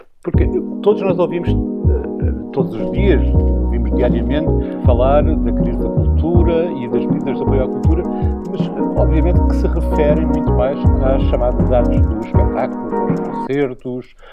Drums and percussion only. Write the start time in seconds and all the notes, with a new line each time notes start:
0.34 kick, closed hi-hat
0.54 closed hi-hat
0.72 closed hi-hat
0.92 closed hi-hat
1.10 snare, closed hi-hat
1.29 closed hi-hat
1.47 closed hi-hat
1.67 closed hi-hat
1.84 kick, closed hi-hat
2.04 closed hi-hat
2.22 kick, closed hi-hat
2.42 closed hi-hat
2.59 snare, closed hi-hat
2.79 closed hi-hat
2.97 closed hi-hat
3.17 closed hi-hat
3.34 kick, closed hi-hat
3.54 closed hi-hat
3.72 closed hi-hat
3.92 closed hi-hat
4.09 snare, closed hi-hat
4.29 closed hi-hat
4.47 closed hi-hat
4.67 closed hi-hat
4.84 kick, closed hi-hat
5.05 closed hi-hat
5.22 kick, closed hi-hat
5.42 closed hi-hat
5.60 snare, closed hi-hat
5.79 closed hi-hat
5.97 kick, closed hi-hat
6.17 closed hi-hat
6.34 kick, closed hi-hat
6.54 closed hi-hat
6.72 closed hi-hat
6.92 closed hi-hat
7.10 snare, closed hi-hat
7.29 closed hi-hat
7.47 closed hi-hat
7.67 closed hi-hat
7.84 kick, closed hi-hat
8.04 closed hi-hat
8.22 kick, closed hi-hat
8.42 closed hi-hat
8.60 snare, closed hi-hat
8.79 closed hi-hat
8.97 closed hi-hat
9.17 closed hi-hat
9.35 kick, closed hi-hat
9.54 closed hi-hat
9.72 closed hi-hat
9.92 closed hi-hat
10.10 snare, closed hi-hat
10.29 closed hi-hat
10.47 closed hi-hat
10.67 closed hi-hat
10.85 kick, closed hi-hat
11.04 closed hi-hat
11.22 kick, closed hi-hat
11.42 closed hi-hat
11.60 snare, closed hi-hat
11.79 closed hi-hat
11.97 kick, closed hi-hat
12.17 closed hi-hat
12.34 kick, closed hi-hat
12.54 closed hi-hat
12.72 closed hi-hat
12.92 closed hi-hat
13.10 snare, closed hi-hat
13.29 closed hi-hat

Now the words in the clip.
Porque todos nós ouvimos eh, todos os dias, ouvimos diariamente falar da crise da cultura e das medidas de apoio à cultura, mas eh, obviamente que se referem muito mais às chamadas artes do espetáculo, aos concertos,